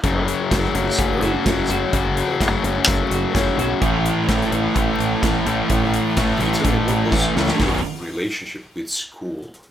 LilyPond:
<<
  \new Staff \with { instrumentName = "Clean electric guitar" } { \time 4/4 \key fis \minor \tempo 4 = 127 fis,8 fis8 a8 cis'8 a8 fis'8 cis'8 fis'8 | fis,8 fis8 a8 cis'8 a8 fis'8 cis'8 fis'8 | r1 | r1 |
r1 | }
  \new Staff \with { instrumentName = "Distorted electric guitar" } { \clef bass \time 4/4 \key fis \minor r1 | r1 | <a, e a>4 <a, e a>8 <a, e a>8 <a, e a>4 <a, e a>8 <a, e a>8 | <a, e a>4 <a, e a>8 <a, e a>8 <a, e a>4 <a, e a>8 <a, e a>8 |
<b,, fis, b,>8 r2. r8 | }
  \new Staff \with { instrumentName = "Distorted electric guitar" } { \clef bass \time 4/4 \key fis \minor <fis, cis fis>4 <fis, cis fis>8 <fis, cis fis>8 <fis, cis fis>4 <fis, cis fis>8 <fis, cis fis>8 | <fis, cis fis>4 <fis, cis fis>8 <fis, cis fis>8 <fis, cis fis>4 <fis, cis fis>8 <fis, cis fis>8 | <a, e a>4 <a, e a>8 <a, e a>8 <a, e a>4 <a, e a>8 <a, e a>8 | <a, e a>4 <a, e a>8 <a, e a>8 <a, e a>4 <a, e a>8 <a, e a>8 |
<b,, fis, b,>8 r2. r8 | }
  \new Staff \with { instrumentName = "Picked electric bass" } { \clef bass \time 4/4 \key fis \minor fis,,4 fis,,8 fis,,8 fis,,8 fis,,8 fis,,8 fis,,8 | fis,,4 fis,,8 fis,,8 fis,,8 fis,,8 fis,,8 b,,8 | a,,4 a,,8 a,,8 a,,8 a,,8 a,,8 a,,8 | a,,4 a,,8 a,,8 a,,8 a,,8 a,,8 cis,8 |
b,,,8 r2. r8 | }
  \new DrumStaff \with { instrumentName = "Drums" } \drummode { \time 4/4 <hh bd>8 hh8 <hh bd sn>8 hh8 <hh bd>8 hh8 <hh bd sn>8 hh8 | <hh bd>8 hh8 <hh bd sn>8 hh8 <hh bd>8 hh8 <hh bd sn>8 hh8 | <hh bd>8 hh8 <hh bd sn>8 hh8 <hh bd>8 hh8 <hh bd sn>8 hh8 | <hh bd>8 hh8 <hh bd sn>8 hh16 sn16 <hh bd>8 hh8 <bd sn>8 sn16 sn16 |
<hho bd sn>4 r4 r4 r4 | }
>>